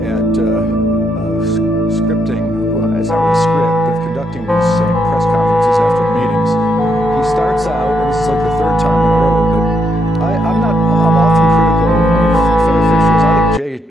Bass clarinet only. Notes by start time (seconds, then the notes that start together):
3.09 E3
4.48 F3
4.94 E3
6.32 E3
6.78 D3
7.63 E3
7.71 D3
8.63 E3
10.49 E3
11.87 F3
12.34 E3